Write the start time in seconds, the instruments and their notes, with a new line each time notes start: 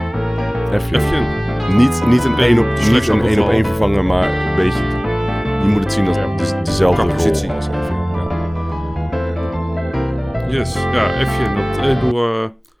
Already playing: horn section C4 E4 A4
0.13 fingered electric bass A1, grand piano A2 A#3 C#4 G4 A4, horn section C#4 G4 A#4
0.38 grand piano A#3 C#4 G4 A#4
0.54 fingered electric bass A#1, grand piano A#3 C#4 G4 A4
0.95 fingered electric bass D2, grand piano D3 A3 D4 F4 A4, tonewheel organ F3 A3 D4 A4, horn section D4 G4
1.20 grand piano A3 D4 F4 A4
1.36 fingered electric bass A1
1.48 grand piano A3 D4 F4 C5
1.60 horn section B3 D4 G#4
1.76 fingered electric bass E2, grand piano E3 B3 D4 E4 G#4, tonewheel organ E3 B3 D4 G#4
2.01 grand piano B3 D4 E4 B4
2.17 fingered electric bass D2, grand piano B3 D4 E4 B4, horn section B4
2.41 fingered electric bass C2, horn section A4
2.58 fingered electric bass C#2, grand piano C#3 A3 C#4 E4 A4, tonewheel organ E3 A3 B3 A4, horn section C#4 E4 G4
2.64 tonewheel organ C#4
2.82 grand piano A3 C#4 E4 A4
2.99 fingered electric bass E1
3.10 grand piano A3 C#4 E4 B4
3.39 fingered electric bass E1, grand piano A3 C#4 E4 B4
3.64 grand piano A3 C#4 E4 B4
3.81 fingered electric bass C#2, grand piano A4
4.05 fingered electric bass C#2, grand piano A4 C#5
4.21 fingered electric bass D2, grand piano D3 A3 D4 F4 A4, tonewheel organ F3 A3 D4 A4, horn section D4 G4
4.46 grand piano A3 D4 F4 A4
4.63 fingered electric bass B1, horn section D4 G4
4.75 grand piano A3 D4 F4 A4
5.04 fingered electric bass A1, grand piano A3 D4 F4 B4, horn section D4 F4 A4
5.28 grand piano A3 D4 F4 G4
5.44 fingered electric bass C2, grand piano A3 D4 F4 A4, horn section D4 F4 A4
5.69 fingered electric bass F#1
5.85 fingered electric bass G1, grand piano G2 C4 E4 G4 C5, tonewheel organ E3 G3 C4 G4, horn section C4 E4 G4
6.09 grand piano C4 E4 G4 C5
6.26 fingered electric bass G2
6.39 grand piano C4 E4 G4 C5
6.67 fingered electric bass G1, grand piano G2 D4 G4 B4 D5, tonewheel organ D3 G3 B3 G4
6.92 grand piano D4 G4 B4 F5
7.08 fingered electric bass D2, grand piano D4 G4 B4 D5, tonewheel organ A4 D5
7.32 tonewheel organ F4 B4
7.48 fingered electric bass D2, grand piano D3 D4 F4 A4 D5, tonewheel organ F3 A3 D4 G#4
7.54 tonewheel organ A4
7.73 grand piano D4 F4 A4 C5
7.89 fingered electric bass F2, grand piano A5 C6
8.14 grand piano B5 D6
8.30 fingered electric bass E2, grand piano E3 E4 F4 G#4 D5, tonewheel organ E3 G#3 D4 F4
8.55 tonewheel organ B3 E4, grand piano B5 D6
8.71 fingered electric bass D2, tonewheel organ D4 G#4, grand piano G#5 B5
8.95 fingered electric bass D#2, tonewheel organ F4 B4, grand piano F5 G#5
9.12 fingered electric bass E2, tonewheel organ E3 A3 C4 A4, grand piano E3 C4 E4 A4 C5
9.36 grand piano C4 E4 A4 D5
9.53 fingered electric bass E2, tonewheel organ E4 A4, grand piano A5 C6
9.76 tonewheel organ G4 C5, grand piano C5 E5
9.93 fingered electric bass C2, grand piano C3 C4 E4 G4 A#4, tonewheel organ E3 A#3 C4 G4
10.18 grand piano A#4 D5
10.34 fingered electric bass A#1, grand piano C5 E5
10.59 fingered electric bass E1, grand piano E5 G5
10.74 fingered electric bass F1, tonewheel organ F3 A3 C4 A4, grand piano A3 C4 F4 A4, horn section C4 G4
10.99 grand piano A3 C4 F4 C5
11.15 fingered electric bass C2
11.27 grand piano A3 C4 F4 A4
11.56 fingered electric bass G1, grand piano G2 A3 C4 F4 G4, tonewheel organ F3 A3 C4 G4, horn section C4 F4 A4
11.79 grand piano A3 C4 F4 G4, horn section C4 D4 G4
11.96 fingered electric bass A1, grand piano A3 C4 F4 G4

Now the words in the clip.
Efjen. Efjen. Niet, niet een Een één op, slash niet een één op één vervanger, maar een beetje... Je moet het zien als Ja. de, dezelfde rol als Efjen. Ja. Yes. Ja, Efjen. Dat ik bedoel, eh,